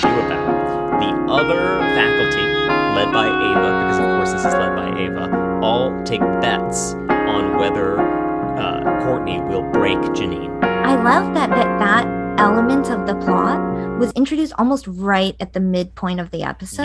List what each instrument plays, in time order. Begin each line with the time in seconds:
0.03 fingered electric bass C#2, grand piano C#3 F3 C#4 D#4 G#4, pipe organ D#3 C#4 D#4 G#4 F5
0.47 grand piano F3 C#4 D#4 F4
0.91 grand piano F3 C#4 D#4 G#4
1.36 fingered electric bass C2, alto saxophone A#4
1.79 grand piano F3 C#4 D#4 G#4, alto saxophone G#4
2.24 fingered electric bass C#2
2.67 grand piano D#3 C#4 D#4 G#4, alto saxophone F4
3.12 alto saxophone F#4
3.55 fingered electric bass F#1, grand piano F#3 C#4 A#4 F5, pipe organ F#3 G#4 A#4
3.99 grand piano F#3 C#4 A#4 F5
4.44 grand piano F#3 C#4 C5 F5
4.52 grand piano C#5
4.89 fingered electric bass A#1
5.32 fingered electric bass F#1, grand piano F#3 C#4 F4 A#4
6.20 grand piano F#3 C#4 F4 A#4
6.66 fingered electric bass C2
7.09 fingered electric bass C#2, grand piano C#3 F3 C#4 D#4 G#4, pipe organ D#3 D#4
7.52 grand piano F3 C#4 D#4 G#4
7.97 grand piano F3 C#4 D#4 F4
8.43 fingered electric bass C2
8.85 grand piano F3 C#4 D#4 F4
9.30 fingered electric bass C#2
9.73 grand piano F3 C#4 D#4 A#4
10.62 fingered electric bass F#1, grand piano F#3 C#4 F4 A#4, pipe organ F#3 A#4
11.06 grand piano F#3 C#4 F4 G#4
11.50 grand piano F#3 C#4 F4 C5
11.95 fingered electric bass A#1
12.38 fingered electric bass F#1, grand piano F#3 C#4 F4 A#4
13.27 grand piano F#3 C#4 F4 A#4
13.71 fingered electric bass C2